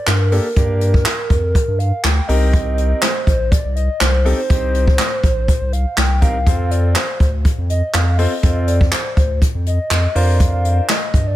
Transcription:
0.07 0.40 G2 medium
0.07 0.44 A#4 loud
0.07 snare loud
0.07 clap loud
0.07 closed hi-hat medium
0.32 0.45 A#3 medium
0.32 0.45 D4 medium
0.32 0.45 G4 medium
0.32 0.45 A4 medium
0.32 open hi-hat medium
0.44 1.80 A#4 loud
0.56 1.05 G2 loud
0.56 1.06 A#3 medium
0.56 1.06 D4 medium
0.56 1.06 G4 medium
0.56 1.06 A#4 medium
0.56 kick loud
0.56 closed hi-hat loud
0.81 closed hi-hat medium
0.94 kick loud
1.05 snare loud
1.05 clap loud
1.05 closed hi-hat loud
1.30 1.55 F2 loud
1.30 kick loud
1.30 closed hi-hat medium
1.55 kick loud
1.55 closed hi-hat loud
1.68 1.92 G2 medium
1.79 2.04 F5 loud
1.79 closed hi-hat medium
2.03 2.20 D2 medium
2.03 2.29 G5 loud
2.03 snare loud
2.03 clap loud
2.03 closed hi-hat medium
2.28 2.94 C2 loud
2.28 3.08 C4 medium
2.28 3.08 D#4 medium
2.28 3.08 G4 medium
2.28 3.08 A#4 medium
2.28 3.03 D#5 loud
2.28 open hi-hat medium
2.53 kick loud
2.53 closed hi-hat medium
2.78 closed hi-hat medium
3.02 3.26 C5 loud
3.02 snare loud
3.02 clap loud
3.02 closed hi-hat loud
3.27 3.52 A#1 loud
3.27 3.53 C5 loud
3.27 kick loud
3.27 closed hi-hat medium
3.51 3.75 D5 loud
3.51 kick loud
3.51 closed hi-hat loud
3.65 3.89 C2 medium
3.76 4.01 D#5 loud
3.76 closed hi-hat medium
4.00 4.33 C2 medium
4.00 4.37 C5 loud
4.00 snare loud
4.00 clap loud
4.00 closed hi-hat medium
4.25 4.38 C4 medium
4.25 4.38 D#4 medium
4.25 4.38 G4 medium
4.25 4.39 A4 medium
4.25 open hi-hat medium
4.38 5.74 C5 loud
4.50 4.99 C2 loud
4.50 4.99 C4 medium
4.50 4.99 D#4 medium
4.50 4.99 G4 medium
4.50 4.99 C5 medium
4.50 kick loud
4.50 closed hi-hat loud
4.74 closed hi-hat medium
4.87 kick loud
4.99 snare loud
4.99 clap loud
4.99 closed hi-hat loud
5.24 5.48 A#1 loud
5.24 kick loud
5.24 closed hi-hat medium
5.48 kick loud
5.48 closed hi-hat loud
5.61 5.85 C2 medium
5.73 5.96 F5 loud
5.73 closed hi-hat medium
5.97 6.48 C2 medium
5.97 6.23 G5 loud
5.97 snare loud
5.97 clap loud
5.97 closed hi-hat medium
6.21 6.35 C4 medium
6.21 6.35 D#4 medium
6.21 6.35 G4 medium
6.21 6.35 A#4 medium
6.21 6.72 F5 loud
6.21 kick medium
6.21 closed hi-hat medium
6.46 6.95 F2 loud
6.46 6.96 C4 medium
6.46 6.96 F4 medium
6.46 6.96 A4 medium
6.46 6.96 C5 medium
6.46 kick loud
6.46 closed hi-hat loud
6.71 6.97 D5 medium
6.71 closed hi-hat medium
6.95 7.19 C5 loud
6.95 snare loud
6.95 clap loud
6.95 closed hi-hat loud
7.20 7.45 D2 loud
7.20 7.31 C5 medium
7.20 kick loud
7.20 closed hi-hat medium
7.45 kick loud
7.45 closed hi-hat loud
7.58 7.82 F2 medium
7.69 7.95 D#5 loud
7.69 closed hi-hat medium
7.94 8.27 F2 medium
7.94 8.19 F5 loud
7.94 snare loud
7.94 clap loud
7.94 closed hi-hat medium
8.18 8.32 C4 medium
8.18 8.32 F4 medium
8.18 8.32 A4 medium
8.18 8.32 C5 medium
8.18 8.67 D#5 loud
8.18 open hi-hat medium
8.43 8.92 F2 loud
8.43 8.92 C4 medium
8.43 8.93 F4 medium
8.43 8.93 A4 medium
8.43 8.93 C5 medium
8.43 kick loud
8.43 closed hi-hat loud
8.67 8.93 D5 loud
8.67 closed hi-hat medium
8.81 kick loud
8.92 9.16 C5 loud
8.92 snare loud
8.92 clap loud
8.92 closed hi-hat loud
9.16 9.42 D2 loud
9.16 9.40 C5 medium
9.16 kick loud
9.16 closed hi-hat medium
9.42 kick loud
9.42 closed hi-hat loud
9.55 9.79 F2 medium
9.66 10.17 D#5 loud
9.66 closed hi-hat medium
9.91 10.07 F2 medium
9.91 snare loud
9.91 clap loud
9.91 closed hi-hat medium
10.15 10.80 F2 loud
10.15 10.94 D4 medium
10.15 10.94 F4 medium
10.15 10.95 A#4 medium
10.15 10.95 C5 medium
10.15 10.89 F5 loud
10.15 open hi-hat medium
10.40 kick loud
10.40 closed hi-hat loud
10.65 closed hi-hat medium
10.89 11.29 D#5 loud
10.89 snare loud
10.89 clap loud
10.89 closed hi-hat loud
11.14 11.36 G2 loud
11.14 kick loud
11.14 closed hi-hat medium
11.27 11.36 D5 loud

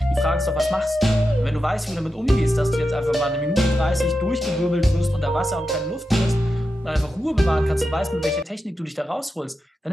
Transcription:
0.00 0.98 C2 medium
0.00 0.16 F5 medium
0.17 0.58 D5 medium
0.60 1.42 D#5 loud
0.60 closed hi-hat soft
1.01 2.25 A1 medium
1.01 snare loud
1.01 closed hi-hat medium
1.86 closed hi-hat soft
2.28 3.52 A#1 medium
2.28 2.71 G4 medium
2.28 kick medium
2.28 snare soft
2.28 closed hi-hat medium
2.73 3.13 A#4 medium
3.13 3.55 D5 medium
3.13 closed hi-hat medium
3.56 4.80 C2 medium
3.56 3.98 C5 medium
3.56 snare loud
3.56 closed hi-hat medium
4.00 5.65 C5 medium
4.41 snare soft
4.41 closed hi-hat medium
4.83 6.07 G1 medium
4.83 kick medium
4.83 closed hi-hat medium
5.26 5.67 A#4 medium
5.68 6.10 C5 medium
5.68 closed hi-hat medium
6.10 7.34 A#1 medium
6.10 7.14 G4 medium
6.10 snare loud
6.10 closed hi-hat medium
6.96 kick medium
6.96 closed hi-hat soft
7.38 8.43 D2 medium
7.38 7.79 G4 medium
7.38 kick loud
7.38 closed hi-hat medium
7.81 8.22 A#4 medium
8.23 8.43 D5 medium
8.23 closed hi-hat medium

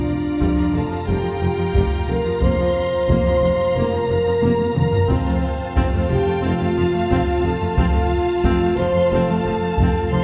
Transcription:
0.00 0.70 F2 medium
0.00 0.72 D4 medium
0.00 5.04 F4 medium
0.00 0.74 D5 medium
0.00 5.08 F5 soft
0.00 5.09 A#5 soft
0.40 0.47 F1 medium
0.40 0.47 F2 medium
0.40 0.56 G3 medium
0.40 taiko medium
0.56 0.64 F2 soft
0.56 0.63 F3 soft
0.73 0.81 F1 soft
0.73 0.81 F2 soft
0.73 0.80 D3 soft
0.73 1.08 A4 medium
0.73 1.08 A5 medium
0.90 0.98 F2 soft
0.90 0.97 F3 soft
1.07 1.14 F1 medium
1.07 1.15 F1 medium
1.07 1.14 F2 medium
1.07 1.23 G3 soft
1.07 1.93 G4 medium
1.07 2.09 G5 medium
1.24 1.31 F2 soft
1.24 1.31 F3 soft
1.40 1.47 F1 soft
1.40 1.49 F1 soft
1.40 1.47 F2 soft
1.40 1.48 D3 soft
1.57 1.64 F2 soft
1.57 1.65 F3 soft
1.74 1.81 F1 medium
1.74 1.82 F1 medium
1.74 1.81 F2 medium
1.74 1.90 G3 medium
1.74 taiko medium
2.08 2.14 F1 soft
2.08 2.16 F1 soft
2.08 2.15 F2 soft
2.08 2.16 D3 soft
2.08 2.42 A#4 medium
2.08 2.41 A#5 medium
2.25 2.31 F2 soft
2.25 2.33 F3 soft
2.41 2.48 F1 medium
2.41 2.49 F1 medium
2.41 2.48 F2 medium
2.41 3.38 F2 medium
2.41 2.58 A#3 medium
2.41 3.08 C5 medium
2.41 3.07 C6 medium
2.41 taiko medium
2.58 2.65 F2 medium
2.58 2.66 F3 soft
3.07 3.14 F1 medium
3.07 3.16 F1 medium
3.07 3.15 F2 medium
3.07 3.25 A#3 medium
3.07 3.75 C5 medium
3.07 3.74 C6 medium
3.07 taiko medium
3.25 3.32 F2 soft
3.25 3.34 F3 medium
3.41 3.48 F1 soft
3.41 3.49 F1 soft
3.41 3.49 F2 soft
3.41 3.50 C3 medium
3.59 3.66 F2 soft
3.59 3.67 F3 soft
3.75 3.82 F1 medium
3.75 3.83 F1 medium
3.75 3.83 F2 medium
3.75 3.92 A#3 medium
3.75 4.74 A#4 medium
3.75 4.74 A#5 medium
3.92 3.99 F2 soft
3.92 3.99 F3 soft
4.09 4.16 F1 soft
4.09 4.16 F1 medium
4.09 4.16 F2 soft
4.09 4.16 C3 medium
4.26 4.33 F2 soft
4.26 4.32 F3 medium
4.42 4.49 F1 medium
4.42 4.49 F2 medium
4.42 4.58 A#3 medium
4.42 taiko high medium
4.60 taiko high medium
4.75 4.82 F1 medium
4.75 4.83 F1 medium
4.75 4.83 F2 soft
4.75 4.82 C3 medium
4.75 5.08 A#4 medium
4.75 5.08 A#5 medium
4.75 taiko mid medium
4.92 5.00 F2 medium
4.92 4.99 F3 medium
4.92 taiko low medium
5.08 5.16 F1 medium
5.08 5.16 F2 medium
5.08 5.24 C4 medium
5.08 6.10 C4 medium
5.08 10.24 F4 medium
5.08 6.10 C5 medium
5.08 10.24 F5 medium
5.08 10.24 A5 medium
5.08 taiko medium
5.25 5.33 F2 medium
5.25 5.32 A3 medium
5.76 5.83 F1 medium
5.76 5.83 F2 medium
5.76 5.92 C4 medium
5.76 taiko medium
5.93 6.01 F2 soft
5.93 6.00 A3 medium
6.08 6.17 F1 medium
6.08 6.17 F2 soft
6.08 6.15 F3 medium
6.08 6.42 G4 medium
6.08 6.43 G5 medium
6.26 6.34 F2 soft
6.26 6.33 A3 medium
6.41 6.50 F1 medium
6.41 6.51 F1 medium
6.41 6.51 F2 medium
6.41 6.58 C4 medium
6.41 7.44 F4 medium
6.41 7.44 F5 medium
6.59 6.68 F2 medium
6.59 6.66 A3 medium
6.76 6.84 F1 soft
6.76 6.85 F1 medium
6.76 6.84 F2 medium
6.76 6.83 F3 medium
6.93 7.01 F2 soft
6.93 7.00 A3 medium
7.10 7.17 F1 medium
7.10 7.18 F1 medium
7.10 7.18 F2 medium
7.10 7.25 C4 medium
7.10 taiko medium
7.44 7.51 F1 soft
7.44 7.51 F1 medium
7.44 7.50 F2 medium
7.44 7.50 F3 medium
7.44 7.77 A4 medium
7.44 7.77 A5 medium
7.61 7.67 F2 medium
7.61 7.67 A3 medium
7.77 7.83 F1 medium
7.77 7.84 F1 medium
7.77 7.84 F2 medium
7.77 7.92 C4 medium
7.77 8.76 F4 loud
7.77 8.75 F5 medium
7.77 taiko medium
7.94 8.01 F2 medium
7.94 8.01 A3 soft
8.43 8.50 F1 medium
8.43 8.51 F1 medium
8.43 8.51 F2 medium
8.43 8.60 C4 medium
8.43 taiko medium
8.61 8.67 F2 medium
8.61 8.69 A3 medium
8.77 8.84 F1 medium
8.77 8.85 F1 medium
8.77 8.84 F2 medium
8.77 8.85 F3 medium
8.77 9.11 C5 medium
8.77 9.11 C6 medium
8.94 9.01 F2 medium
8.94 9.01 A3 medium
9.10 9.18 F1 medium
9.10 9.17 F2 medium
9.10 9.27 C4 medium
9.10 9.94 A4 medium
9.10 10.10 A5 medium
9.28 9.34 F2 medium
9.28 9.36 A3 medium
9.44 9.51 F1 medium
9.44 9.52 F1 medium
9.44 9.51 F2 medium
9.44 9.53 F3 medium
9.61 9.68 F2 soft
9.61 9.70 A3 medium
9.78 9.85 F1 medium
9.78 9.84 F2 medium
9.78 9.95 C4 medium
9.78 taiko medium
10.10 10.17 F1 soft
10.10 10.18 F1 medium
10.10 10.17 F2 soft
10.10 10.20 F3 soft
10.10 10.24 C5 medium
10.10 10.24 C6 medium

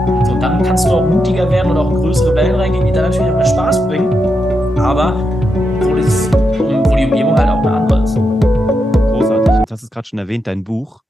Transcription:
0.00 6.30 B1 medium
0.00 0.07 F#3 medium
0.00 0.34 D4 medium
0.00 0.86 F#4 medium
0.05 0.32 F#3 medium
0.05 0.46 G#5 loud
0.21 mid tom medium
0.34 0.58 D4 medium
0.44 0.86 F#5 medium
0.59 0.84 F#3 medium
0.84 1.10 F#4 medium
0.84 1.12 E5 medium
0.84 mid tom medium
1.11 1.27 F#3 medium
1.11 1.38 D5 medium
1.36 1.62 F#4 medium
1.36 1.89 C#5 medium
1.51 mid tom medium
1.64 1.89 D4 medium
1.90 2.15 F#3 medium
2.16 2.56 B4 medium
2.16 mid tom medium
2.42 2.67 F#3 medium
2.54 2.92 C#5 medium
2.68 2.92 F#3 medium
2.81 mid tom medium
2.93 3.18 F#3 medium
2.93 3.20 C#5 medium
3.18 3.44 F#3 medium
3.18 3.98 E5 loud
3.45 3.71 D4 medium
3.45 mid tom medium
3.71 3.97 F#3 medium
3.96 4.23 F#4 medium
3.96 5.80 D5 loud
4.12 mid tom medium
4.24 4.39 F#3 medium
4.50 4.75 F#4 medium
4.76 5.01 D4 medium
4.76 mid tom medium
5.03 5.27 F#3 medium
5.28 swell medium
5.42 mid tom medium
5.55 5.70 F#3 medium
5.81 5.96 F#4 medium
6.07 mid tom medium
6.33 6.48 A3 medium
6.33 6.75 C#5 medium
6.33 6.39 C#5 medium
6.33 kick medium
6.60 6.84 E4 medium
6.60 6.65 B4 medium
6.73 7.12 E5 medium
6.85 7.10 C#4 medium
6.85 6.91 A4 medium
6.85 kick medium
7.12 7.36 A3 medium
7.12 7.17 C#5 medium
7.12 7.40 E5 loud
7.37 7.43 B4 loud
7.37 7.66 G#5 loud
7.37 kick medium
7.64 7.89 A3 medium
7.64 7.70 A4 medium
7.64 7.90 F#5 medium
7.64 mid tom medium
7.89 8.15 A3 medium
7.89 7.96 C#5 loud
7.89 kick medium
8.16 8.41 A3 medium
8.16 8.22 B4 medium
8.16 mid tom medium
8.42 8.67 A3 medium
8.42 8.48 A4 medium
8.42 8.83 B4 medium
8.42 kick loud
8.55 mid tom medium
8.68 8.93 C#4 medium
8.68 8.74 C#5 loud
8.82 9.21 C#5 medium
8.94 9.19 A3 medium
8.94 9.00 B4 medium
8.94 kick loud
9.20 9.45 E4 medium
9.20 9.26 A4 medium
9.20 9.49 C#5 loud
9.46 9.61 A3 medium
9.46 9.52 C#5 medium
9.46 9.64 F#5 loud
9.46 kick medium

